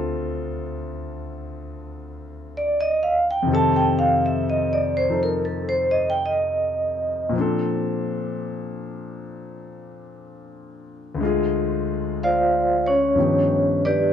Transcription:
Already playing: grand piano D2 D3 C4 F4 A4
2.57 vibraphone D5
2.81 vibraphone D#5
3.03 vibraphone F5
3.31 vibraphone G5
3.43 grand piano F2 C3
3.47 grand piano D#3 C4
3.52 grand piano G4 A4, vibraphone A5
3.76 vibraphone G5
3.99 vibraphone F5
4.26 vibraphone E5
4.50 vibraphone D#5
4.73 vibraphone D5
4.97 vibraphone C5
5.10 grand piano F3 D#4 A4
5.23 vibraphone A#4
5.45 vibraphone A4
5.69 vibraphone C5
5.91 vibraphone D#5
6.10 vibraphone G5
6.26 vibraphone D#5
7.29 grand piano A#2 F3
7.35 grand piano C4 D4
7.41 grand piano A4
11.15 grand piano D2 D3
11.21 grand piano G#3 F4
11.26 grand piano G#4
12.23 vibraphone F4 C5 D5 F5
12.87 vibraphone C#4 C#5
13.15 grand piano G2 F3 B3
13.19 grand piano D#3 G4
13.85 vibraphone D4 G4 B4 D5

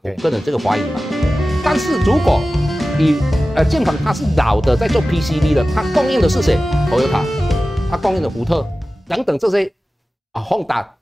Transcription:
0.18 snare
0.32 snare
0.58 snare
0.70 tenor saxophone D4, snare
0.86 tenor saxophone C4
0.97 snare
1.10 tenor saxophone D4, snare
1.22 fingered electric bass D2, clean electric guitar D4 F#4 C5 E5, kick, crash, low conga
1.37 tenor saxophone F#4, muted clean electric guitar stroke, muted conga
1.49 muted clean electric guitar stroke, open hi-hat, high conga
1.63 clean electric guitar D4 F#4 C5 F#5, tenor saxophone F#4, high conga
1.75 clean electric guitar D4 F#4 C5 F#5, snare, clap, closed hi-hat
1.89 muted conga
2.01 fingered electric bass F#2, muted clean electric guitar stroke, kick, open hi-hat, high conga
2.15 tenor saxophone F4, muted clean electric guitar stroke
2.27 fingered electric bass D2, muted clean electric guitar stroke, kick, closed hi-hat, muted conga
2.41 muted clean electric guitar stroke, muted conga
2.53 fingered electric bass D3, clean electric guitar D4 F#4 C5 E5, kick, open hi-hat
2.67 clean electric guitar D4 F#4 C5 E5, tenor saxophone F4, high conga
2.79 tenor saxophone D4, muted clean electric guitar stroke, snare, clap, closed hi-hat, muted conga, high conga
2.93 fingered electric bass D3, clean electric guitar D4 F#4 C5 E5, muted conga
3.06 muted clean electric guitar stroke, open hi-hat, low conga
3.20 fingered electric bass C#2, tenor saxophone C4, muted clean electric guitar stroke
3.32 fingered electric bass D2, tenor saxophone A3, clean electric guitar D4 F#4 C5 E5, kick, closed hi-hat, low conga
3.45 muted clean electric guitar stroke
3.58 fingered electric bass D2, muted clean electric guitar stroke, kick, open hi-hat, high conga
3.72 clean electric guitar D4 F#4 C5 F#5, high conga
3.84 clean electric guitar D4 F#4 C5 F#5, muted fingered electric bass stroke, snare, clap, closed hi-hat, muted conga
3.99 fingered electric bass D3, muted conga
4.10 muted clean electric guitar stroke, open hi-hat, high conga
4.24 fingered electric bass D2, muted clean electric guitar stroke
4.37 muted clean electric guitar stroke, muted fingered electric bass stroke, kick, closed hi-hat, muted conga
4.50 fingered electric bass C2, muted clean electric guitar stroke, muted conga
4.64 clean electric guitar D4 F#4 C5 E5, kick, open hi-hat
4.77 clean electric guitar D4 F#4 C5 E5, high conga
4.89 fingered electric bass D2, tenor saxophone D4, snare, clap, closed hi-hat, muted conga, high conga
5.03 tenor saxophone C4, clean electric guitar D4 F#4 C5 E5, muted conga
5.15 fingered electric bass C2, muted clean electric guitar stroke, open hi-hat, low conga
5.30 tenor saxophone D4, muted clean electric guitar stroke
5.41 fingered electric bass D2, clean electric guitar D4 F#4 C5 E5, kick, closed hi-hat, muted conga, low conga
5.56 tenor saxophone F#4, muted clean electric guitar stroke
5.67 muted clean electric guitar stroke, open hi-hat, high conga
5.81 clean electric guitar D4 F#4 C5 F#5, tenor saxophone F#4, high conga
5.92 clean electric guitar D4 F#4 C5 F#5, snare, clap, closed hi-hat, muted conga
6.08 muted conga
6.19 fingered electric bass F#2, muted clean electric guitar stroke, kick, open hi-hat, high conga
6.33 tenor saxophone F4, muted clean electric guitar stroke
6.40 tenor saxophone D4
6.45 fingered electric bass D2, tenor saxophone F4, muted clean electric guitar stroke, kick, closed hi-hat, muted conga
6.59 muted clean electric guitar stroke, muted conga
6.71 fingered electric bass D3, clean electric guitar D4 F#4 C5 E5, kick, open hi-hat
6.85 clean electric guitar D4 F#4 C5 E5, tenor saxophone F#4, high conga
6.97 tenor saxophone A4, muted clean electric guitar stroke, snare, clap, closed hi-hat, muted conga, high conga
7.11 fingered electric bass D3, clean electric guitar D4 F#4 C5 E5, muted conga
7.23 muted clean electric guitar stroke, open hi-hat, low conga
7.38 fingered electric bass F#1, tenor saxophone F4, muted clean electric guitar stroke
7.49 fingered electric bass G1, clean electric guitar D4 A4 B4 F5, tenor saxophone G4, kick, closed hi-hat, muted conga, low conga
7.65 muted conga
7.77 fingered electric bass G1, muted clean electric guitar stroke, kick, open hi-hat, high conga
7.90 clean electric guitar D4 A4 B4 G5, high conga
8.03 clean electric guitar D4 A4 B4 G5, muted fingered electric bass stroke, snare, clap, closed hi-hat, muted conga
8.17 fingered electric bass G2
8.29 muted clean electric guitar stroke, open hi-hat, high conga, low conga
8.43 fingered electric bass A1, muted clean electric guitar stroke
8.55 clean electric guitar D4 A4 B4 F5, muted fingered electric bass stroke, kick, closed hi-hat, muted conga
8.70 fingered electric bass G1, muted clean electric guitar stroke, muted conga
8.82 clean electric guitar D4 A4 B4 F5, kick, open hi-hat
8.96 muted clean electric guitar stroke, high conga
9.07 fingered electric bass A1, muted clean electric guitar stroke, snare, clap, closed hi-hat, muted conga, high conga
9.22 clean electric guitar D4 A4 B4 F5, muted conga
9.33 fingered electric bass G1, muted clean electric guitar stroke, open hi-hat, low conga
9.48 muted clean electric guitar stroke

